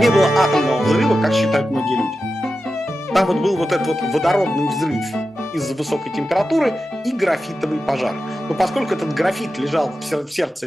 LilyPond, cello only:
\new Staff \with { instrumentName = "Cello" } { \clef bass \time 6/8 \key d \major \tempo 4. = 82 d4. a,4. | d4. a,4. | d4. d4. | d4. a,4. |
d4. d4. | d2.~ | d2. | }